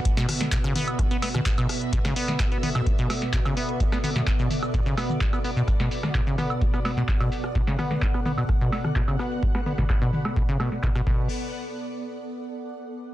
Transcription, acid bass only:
X:1
M:4/4
L:1/16
Q:1/4=128
K:Bm
V:1 name="Acid bass" clef=bass
z B,, z2 B,, C, B,2 E, B, B, B,, z B,, z2 | B,, C, B,2 E, B, B, B,, z B,, z2 B,, C, B,2 | E, B, B, B,, z B,, z2 B,, C, B,2 E, B, B, B,, | z B,, z2 B,, C, B,2 E, B, B, B,, z B,, z2 |
B,, C, B,2 E, B, B, B,, z B,, z2 B,, C, B,2 | E, B, B, B,, z B,, z2 B,, C, B,, z B,, B,, B,,2 | z16 |]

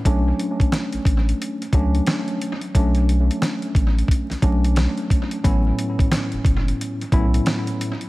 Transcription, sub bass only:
X:1
M:4/4
L:1/16
Q:"Swing 16ths" 1/4=89
K:Bdor
V:1 name="Sub bass" clef=bass
B,,,2 z3 A,,, A,,,2 z2 C,,2 z4 | B,,,4 z2 A,,,2 z B,,, B,,,3 z3 | A,,,2 z3 F,,, F,,,2 z2 B,,,2 z4 |]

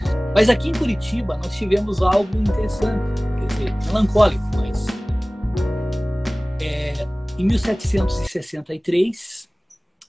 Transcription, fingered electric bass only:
X:1
M:4/4
L:1/16
Q:"Swing 16ths" 1/4=87
K:B
V:1 name="Fingered electric bass" clef=bass
B,,,8- B,,,3 F,,, z2 F,,,2 | G,,,8- G,,,3 G,,, z3 A,,, | B,,,8- B,,,3 F,,, z2 F,,,2 |]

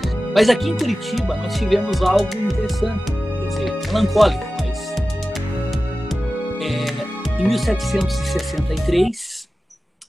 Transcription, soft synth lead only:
X:1
M:4/4
L:1/16
Q:1/4=79
K:F#dor
V:1 name="Soft synth lead"
B6 e2 c4 B3 z | c6 f2 d4 c3 z | B4 z2 d2 c6 d f |]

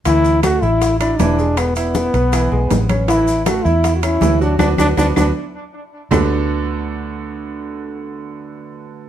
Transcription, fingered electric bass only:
X:1
M:4/4
L:1/8
Q:1/4=158
K:D
V:1 name="Fingered electric bass" clef=bass
D,,3 A,,,3 E,,,2- | E,,,3 B,,,2 B,,, A,,,2- | A,,,3 E,,3 D,,2 | D,, D,, D,, D,, z4 |
D,,8- | D,,8 |]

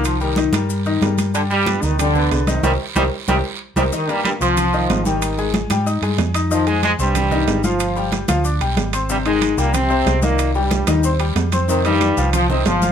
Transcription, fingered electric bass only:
X:1
M:4/4
L:1/8
Q:1/4=186
K:Cm
V:1 name="Fingered electric bass" clef=bass
C,,3 G,,3 G,,2- | G,,3 D,,3 C,,2 | C,, z C,, z C,, z2 C,, | z3 C,,3 A,,,2- |
A,,,3 A,,2 G,, F,,2- | F,,3 C,,3 G,,,2- | G,,,3 D,,2 =B,,, A,,,2- | A,,,3 C,,3 C,,2- |
C,,3 E,,3 F,,2- | F,,3 C,,3 G,,,2 |]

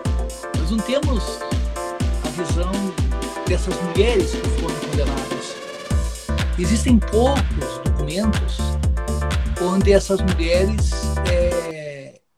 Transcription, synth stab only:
X:1
M:4/4
L:1/16
Q:"Swing 16ths" 1/4=123
K:Flyd
V:1 name="Synth stab"
[FAcd] z2 [FAcd]2 z [FAcd] z2 [FAcd]2 [FAcd] z2 [FAcd]2 | [EGBd] z2 [EGBd]2 z [EGBd] z2 [EGBd]2 [EGBd] z2 [EGBd]2 | [EFcd] z2 [EFcd]2 z [EFcd] z2 [EFcd]2 [EFcd] z4 | [EBcd] z2 [EBcd]2 z [EBcd] z2 [EBcd]2 [EBcd] z2 [EBcd]2 |
[FAcd] z2 [FAcd]2 z [FAcd] z2 [FAcd]2 [FAcd] z2 [FAcd]2 | [EGBd] z2 [EGBd]2 z [EGBd] z2 [EGBd]2 [EGBd] z2 [EGBd]2 |]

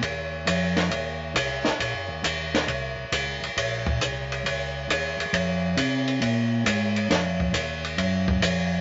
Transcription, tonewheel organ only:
X:1
M:4/4
L:1/8
Q:"Swing" 1/4=136
K:Ebdor
V:1 name="Tonewheel organ" clef=bass
E,,2 F,,2 E,,2 C,, C,, | (3B,,, G,,, E,, E,,2 C,, C,, D,, D,, | B,,,2 C,,2 D,,2 E,, E,, | F,,2 C,2 B,,2 A,,2 |
F,,2 E,,2 G,,2 F,,2 |]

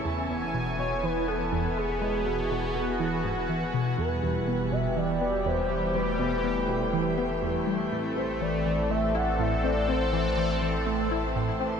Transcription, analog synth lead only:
X:1
M:4/4
L:1/8
Q:1/4=122
K:Emix
V:1 name="Analog synth lead"
z3 c B A2 G- | G6- G z | [K:Em] B3 e d2 c2 | B B6 z |
z c d2 e f e d | c4 z4 |]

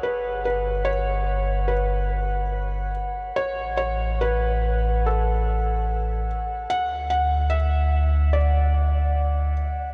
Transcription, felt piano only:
X:1
M:4/4
L:1/8
Q:1/4=72
K:A
V:1 name="Felt piano"
B B c2 B3 z | c c B2 A3 z | f f e2 d3 z |]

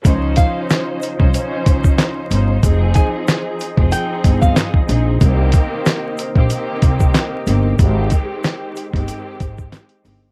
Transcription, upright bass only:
X:1
M:4/4
L:1/16
Q:"Swing 16ths" 1/4=93
K:Dblyd
V:1 name="Upright bass" clef=bass
D,,2 z4 z C,, z2 D,,2 z2 G,,,2 | F,,,2 z4 z F,,, z2 G,,,2 z2 B,,,2 | C,,2 z4 z B,,, z2 C,,2 z2 G,,,2 | A,,,2 z4 z G,,, z2 A,,,2 z2 G,,,2 |]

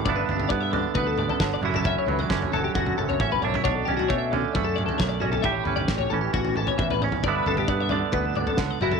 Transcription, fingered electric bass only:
X:1
M:4/4
L:1/8
Q:1/4=134
K:Glyd
V:1 name="Fingered electric bass" clef=bass
G,,, G,,, G,,2 D,,2 G,,, F,,,- | F,,, C,, F,,, F,,, F,,, F,,, A,,, B,,, | B,,, B,,, B,,2 F,,2 B,,,2 | A,,, G,,, A,,, A,,, A,,,2 A,,,2 |
G,,, G,,, G,,2 D,,2 C,, F,,, |]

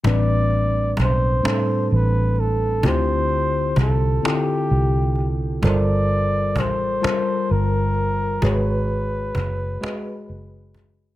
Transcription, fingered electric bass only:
X:1
M:6/8
L:1/8
Q:3/8=43
K:Gdor
V:1 name="Fingered electric bass" clef=bass
A,,,2 =B,,, z A,,,2 | D,,2 C,, z C,,2 | G,,,2 A,,, z G,,,2 | ^G,,,2 ^F,,, z F,,,2 |]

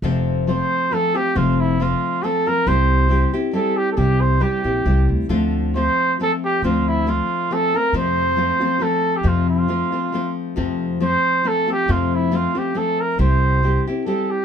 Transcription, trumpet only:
X:1
M:3/4
L:1/16
Q:"Swing" 1/4=137
K:F
V:1 name="Trumpet"
z4 c4 A2 G2 | F2 E2 F4 A2 B2 | c6 z2 A2 G3/2 A/2 | G2 c2 G6 z2 |
z4 c4 A2 G2 | F2 E2 F4 A2 B2 | c8 A3 G | F2 F8 z2 |
z4 c4 A2 G2 | F2 E2 F2 G2 A2 B2 | c6 z2 A2 G2 |]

